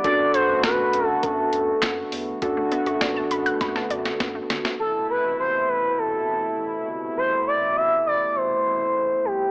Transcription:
0.00 2.38 D3 medium
0.00 2.38 B3 medium
0.00 0.32 D5 loud
0.04 0.25 F#2 loud
0.04 2.40 A3 medium
0.04 2.38 D4 medium
0.04 2.40 F#4 medium
0.04 2.38 F#4 medium
0.04 2.38 A4 medium
0.04 kick loud
0.04 closed hi-hat medium
0.33 0.61 C5 medium
0.33 closed hi-hat medium
0.49 0.60 F#2 medium
0.63 0.85 F#2 loud
0.63 1.06 B4 loud
0.63 kick loud
0.63 snare loud
0.63 closed hi-hat medium
0.93 1.14 F#2 loud
0.93 closed hi-hat medium
1.06 1.23 A4 loud
1.23 1.44 F#2 loud
1.23 2.12 A4 medium
1.23 kick loud
1.23 closed hi-hat medium
1.53 1.74 F#2 loud
1.53 closed hi-hat medium
1.82 2.03 F#2 loud
1.82 kick loud
1.82 snare loud
1.82 clap medium
1.82 closed hi-hat medium
2.12 2.33 E2 loud
2.12 open hi-hat medium
2.42 2.63 F#2 loud
2.42 2.51 D3 medium
2.42 4.77 D3 medium
2.42 4.77 A3 medium
2.42 4.77 B3 medium
2.42 4.76 D4 medium
2.42 4.76 F#4 medium
2.42 4.77 F#4 medium
2.42 4.76 A4 medium
2.42 kick loud
2.42 closed hi-hat medium
2.57 2.66 A3 medium
2.72 2.81 B3 medium
2.72 closed hi-hat medium
2.86 2.97 F#2 loud
2.86 2.96 F#4 medium
2.86 closed hi-hat medium
3.01 3.22 F#2 loud
3.01 3.11 D5 medium
3.01 kick loud
3.01 snare loud
3.01 closed hi-hat medium
3.16 3.26 A5 medium
3.31 3.52 F#2 loud
3.31 3.40 B5 medium
3.31 closed hi-hat medium
3.46 3.55 F#6 medium
3.46 closed hi-hat medium
3.61 3.82 F#2 loud
3.61 3.70 B5 loud
3.61 kick loud
3.61 snare medium
3.61 closed hi-hat medium
3.76 3.85 A5 medium
3.76 snare medium
3.90 4.11 F#2 medium
3.90 4.00 D5 medium
3.90 closed hi-hat medium
4.05 4.15 F#4 medium
4.05 snare medium
4.05 closed hi-hat soft
4.20 4.41 F#2 loud
4.20 4.29 B3 medium
4.20 kick loud
4.20 snare medium
4.20 closed hi-hat medium
4.35 4.44 A3 medium
4.50 4.71 G1 medium
4.50 4.59 D3 medium
4.50 snare loud
4.50 closed hi-hat medium
4.65 4.74 A3 medium
4.65 snare medium
4.65 closed hi-hat medium
4.80 5.01 A1 loud
4.80 9.51 B2 medium
4.80 9.51 C3 medium
4.80 9.51 A3 medium
4.80 9.51 E4 medium
4.80 5.07 A4 medium
5.10 5.37 B4 loud
5.24 5.35 A1 medium
5.39 5.60 A1 loud
5.39 5.70 C5 loud
5.69 5.90 A1 medium
5.69 6.00 B4 loud
5.98 6.19 A1 loud
5.98 6.87 A4 medium
6.28 6.49 A1 loud
6.58 6.79 A1 loud
6.87 7.08 G1 medium
7.17 7.38 A1 loud
7.17 7.45 C5 loud
7.47 7.78 D5 loud
7.62 7.72 A1 medium
7.76 7.97 A1 loud
7.76 8.06 E5 loud
8.06 8.27 A1 medium
8.06 8.37 D5 loud
8.36 8.57 A1 loud
8.36 9.27 C5 loud
8.66 8.87 A1 loud
8.96 9.16 A1 loud
9.25 9.46 C2 medium
9.25 9.51 G4 medium

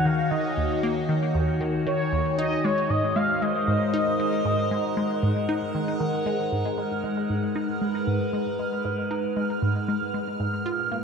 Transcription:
0.00 2.39 D#3 medium
0.00 11.03 D#4 medium
0.00 4.04 F#4 medium
0.00 2.39 C#5 medium
0.00 2.38 G#5 medium
0.05 0.14 D#3 medium
0.05 0.30 F5 medium
0.31 0.53 D#3 medium
0.31 0.79 D#5 medium
0.57 0.66 D#2 medium
0.83 1.05 A#3 loud
1.09 1.23 D#3 medium
1.35 1.49 D#2 medium
1.61 1.69 D#3 medium
1.87 2.08 D#3 medium
1.87 2.35 C#5 medium
2.13 2.21 D#2 medium
2.38 10.66 G#3 medium
2.38 2.60 D#4 loud
2.38 2.65 D#5 loud
2.64 2.79 G#3 medium
2.64 2.91 C#5 medium
2.89 3.04 G#2 medium
2.89 6.52 C5 medium
2.89 3.17 D#5 loud
2.94 11.03 A#4 medium
3.16 3.25 G#3 medium
3.16 3.43 F5 loud
3.42 3.63 G#3 medium
3.42 6.00 D#5 loud
3.68 3.76 G#2 medium
3.94 4.15 D#4 loud
4.20 4.34 G#3 medium
4.24 10.66 F#5 medium
4.45 4.59 G#2 medium
4.71 4.80 G#3 medium
4.97 5.18 G#3 medium
5.23 5.31 G#2 medium
5.49 5.70 D#4 loud
5.75 5.89 D#3 medium
6.00 6.15 D#3 medium
6.26 6.40 G#3 loud
6.52 6.66 G#2 medium
6.52 11.03 F6 medium
6.78 6.86 G#3 medium
7.04 7.25 G#3 medium
7.22 10.66 B4 medium
7.30 7.38 G#2 medium
7.56 7.77 D#4 medium
7.81 7.96 G#3 medium
8.07 8.22 G#2 medium
8.33 8.42 G#3 medium
8.59 8.80 G#3 medium
8.85 8.93 G#2 medium
9.11 9.32 D#4 medium
9.37 9.51 G#3 medium
9.62 9.77 G#2 medium
9.88 9.97 G#3 medium
10.14 10.36 G#3 medium
10.40 10.49 G#2 medium
10.66 11.03 A#2 medium
10.66 10.87 F4 loud
10.81 11.03 A#3 medium
10.92 11.03 A#3 medium

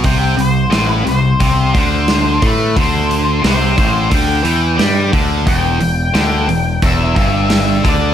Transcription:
0.04 0.36 C2 medium
0.04 0.36 C3 loud
0.04 0.40 G5 loud
0.04 kick loud
0.04 open hi-hat medium
0.37 0.69 C2 medium
0.37 0.65 C3 medium
0.37 0.89 C5 medium
0.37 open hi-hat medium
0.71 1.03 A1 medium
0.71 1.04 A2 loud
0.71 snare medium
0.71 open hi-hat medium
0.89 1.08 B4 medium
1.05 1.37 C2 medium
1.05 1.33 C3 medium
1.05 snare soft
1.05 open hi-hat soft
1.09 1.77 C5 loud
1.40 1.72 C2 medium
1.40 1.73 C3 loud
1.40 kick loud
1.40 open hi-hat medium
1.74 2.38 D2 medium
1.74 2.41 D3 medium
1.74 kick loud
1.74 open hi-hat medium
1.78 2.46 C5 medium
2.08 snare medium
2.08 open hi-hat medium
2.42 2.74 A2 medium
2.42 2.75 A3 medium
2.42 kick medium
2.42 open hi-hat soft
2.47 2.79 B4 medium
2.76 3.40 D2 medium
2.76 3.42 D3 medium
2.76 3.42 C5 medium
2.76 kick loud
2.76 open hi-hat medium
3.11 open hi-hat medium
3.42 3.75 C2 medium
3.42 3.76 C3 loud
3.42 snare loud
3.42 open hi-hat medium
3.46 4.15 C5 medium
3.77 4.09 A1 medium
3.77 4.10 A2 loud
3.77 kick loud
3.77 open hi-hat medium
4.11 4.43 D2 medium
4.11 4.43 D3 loud
4.11 5.11 G5 medium
4.11 kick loud
4.11 open hi-hat medium
4.44 4.77 E2 medium
4.44 4.78 E3 medium
4.44 open hi-hat medium
4.76 5.11 G2 medium
4.76 5.11 G3 medium
4.76 snare loud
4.76 open hi-hat medium
5.12 5.45 D2 medium
5.12 5.46 D3 medium
5.12 kick loud
5.12 open hi-hat soft
5.45 5.79 E1 medium
5.45 5.79 E2 loud
5.45 6.79 G5 medium
5.45 kick loud
5.45 open hi-hat medium
5.80 6.13 E1 medium
5.80 6.08 E2 medium
5.80 open hi-hat soft
6.14 6.47 D2 medium
6.14 6.48 D3 medium
6.14 snare loud
6.14 open hi-hat medium
6.48 6.80 E1 medium
6.48 6.75 E2 medium
6.48 open hi-hat soft
6.82 7.14 E1 medium
6.82 7.16 E2 medium
6.82 7.88 E5 medium
6.82 kick loud
6.82 open hi-hat medium
7.16 7.80 G1 medium
7.16 7.84 G2 medium
7.16 kick loud
7.16 open hi-hat soft
7.50 snare loud
7.50 open hi-hat medium
7.84 8.13 D2 medium
7.84 8.13 D3 medium
7.84 kick loud
7.84 open hi-hat medium
7.89 8.13 D5 medium

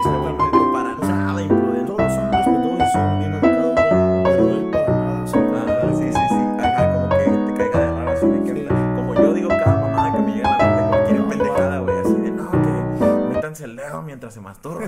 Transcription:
0.00 0.35 B5 loud
0.05 0.47 D2 medium
0.40 0.45 C6 medium
0.52 0.88 C4 medium
0.52 0.88 D4 soft
0.52 0.88 E4 soft
0.52 0.88 F4 soft
0.52 0.88 G4 medium
0.52 0.98 C6 medium
1.02 1.44 G2 medium
1.50 1.84 A3 medium
1.50 1.84 B3 medium
1.50 1.84 E4 medium
1.50 1.85 F4 medium
1.50 1.85 G4 medium
1.98 2.40 C2 medium
1.98 2.29 E5 medium
2.33 2.76 F#5 loud
2.46 2.81 B3 medium
2.46 2.81 C4 soft
2.46 2.81 E4 medium
2.80 3.45 F#5 loud
2.94 3.36 G1 medium
3.42 3.77 B3 medium
3.42 3.77 C4 soft
3.42 3.77 E4 medium
3.42 3.75 E5 medium
3.77 4.21 E5 loud
3.91 4.32 F#2 medium
3.91 4.32 F#3 medium
4.25 4.73 C#5 medium
4.38 4.73 F#3 medium
4.38 4.73 A3 medium
4.38 4.73 E4 medium
4.73 5.31 D#5 medium
4.87 5.29 B1 medium
5.33 5.69 A3 medium
5.33 5.69 B3 medium
5.33 5.69 C#4 medium
5.33 5.69 D#4 medium
5.33 5.64 C#5 medium
5.67 6.12 D#5 medium
5.82 6.24 B1 medium
5.82 6.24 D#3 medium
6.15 6.64 G#5 loud
6.30 6.64 G#3 soft
6.30 6.65 B3 soft
6.30 6.65 D#4 medium
6.63 6.77 F#5 loud
6.78 7.20 F#1 medium
6.78 7.12 D#5 medium
7.11 7.60 C#5 medium
7.25 7.60 G#3 medium
7.25 7.60 B3 soft
7.25 7.61 D#4 medium
7.60 7.75 B4 medium
7.74 8.16 E2 medium
7.74 8.05 D5 medium
8.07 8.99 C#5 medium
8.22 8.56 F#3 medium
8.22 8.56 G#3 soft
8.22 8.56 C#4 medium
8.22 8.56 D4 soft
8.22 8.57 E4 medium
8.70 9.11 B1 medium
9.16 9.52 F#3 medium
9.16 9.52 G#3 medium
9.16 9.52 C#4 soft
9.16 9.52 D4 soft
9.16 9.52 E4 medium
9.16 9.24 D5 medium
9.50 9.95 E5 medium
9.66 10.07 A1 medium
9.66 10.07 C#3 medium
9.98 10.47 A5 medium
10.13 10.48 G#3 medium
10.13 10.48 A3 soft
10.13 10.48 C#4 medium
10.44 10.61 G#5 loud
10.59 11.03 E1 medium
10.59 11.03 G#2 medium
10.59 10.91 E5 loud
10.92 11.43 C#5 medium
11.09 11.43 G#3 medium
11.09 11.43 A3 medium
11.09 11.44 C#4 medium
11.40 11.56 B4 medium
11.55 11.99 F#2 medium
11.55 11.63 C#5 medium
11.88 12.81 B4 medium
12.04 12.39 F#3 soft
12.04 12.39 G#3 soft
12.04 12.39 A3 medium
12.04 12.39 E4 medium
12.53 12.95 B1 medium
12.53 12.95 D#3 medium
13.00 13.35 G3 medium
13.00 13.35 A3 medium
13.00 13.35 B3 medium
13.00 13.35 D#4 medium
13.00 13.35 D5 medium
13.34 13.43 D#5 medium

